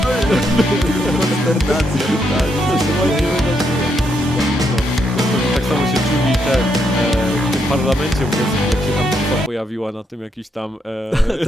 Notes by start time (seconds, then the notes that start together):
Already playing: E4 E5
0.01 B1 B2 F#3 B3, kick, open hi-hat
0.22 B1 B2 F#3 D4 D5, kick
0.42 B1 B2 F#3, snare, open hi-hat
0.61 B2 F#3 B3
0.81 F#2 B2 F#3, kick, open hi-hat
1.01 B1 B2 F#3
1.20 B2 F#3 B3, snare, open hi-hat
1.40 B2 F#3
1.59 G1 G2 D3 G3, kick, open hi-hat
1.80 G1 G2 D3, kick
1.99 G2 D3 A3 A4, snare, open hi-hat
2.19 G1 G2 D3 G3 B3 B4
2.38 G1 G2 D3 B3 B4, kick, open hi-hat
2.58 G2 D3 F#4 F#5
2.78 G1 G2 D3 G3 D4 D5, snare, open hi-hat
2.97 G2 D3
3.09 E4 E5
3.17 E1 E2 B2 E3, kick, open hi-hat
3.37 E1 E2 B2 D4 D5, kick
3.58 E1 E2 B2, snare, open hi-hat
3.78 E2 B2 E3
3.98 B1 E2 B2, kick, open hi-hat
4.18 E1 E2 B2
4.38 C#2 E2 B2 E3, snare
4.58 E2 B2, snare
4.78 B1 B2 F#3 B3, kick, open hi-hat
4.98 B1 B2 F#3, kick
5.18 B2 F#3 A3 A4, snare, open hi-hat
5.38 B1 B2 F#3 B3 B4
5.55 B1 B2 F#3 B3 B4, kick, open hi-hat
5.76 B2 F#3 F#4 F#5
5.95 B1 B2 F#3 B3 D4 D5, snare, open hi-hat
6.14 B2 F#3
6.26 E4 E5
6.34 B1 B2 F#3 B3, kick, open hi-hat
6.54 B1 B2 F#3 D4, kick
6.58 D5
6.74 B1 B2 F#3, snare, open hi-hat
6.93 B2 F#3 B3
7.13 F#2 B2 F#3, kick, open hi-hat
7.33 B1 B2 F#3
7.52 F#1 B2 F#3 B3, snare, open hi-hat
7.73 B2 F#3
7.92 G1 G2 D3 G3, kick, open hi-hat
8.11 G1 G2 D3, kick
8.31 G2 D3, snare, open hi-hat
8.35 A3 A4
8.52 G1 G2 D3 G3 B3
8.57 B4
8.72 G1 G2 D3 B3 B4, kick, open hi-hat
8.93 G2 D3 F#4 F#5
9.11 G1 G2 D3 G3 D4 D5, snare, open hi-hat
9.32 G2 D3 E4 E5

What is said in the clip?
Taka konsternacja totalnie, co, co się, właśnie dzieje? wydarzyło. No, no. To pewnie tak samo się czuli ten, e, w tym parlamencie włoskim, jak się tam Tifa pojawiła na tym jakiś tam, e,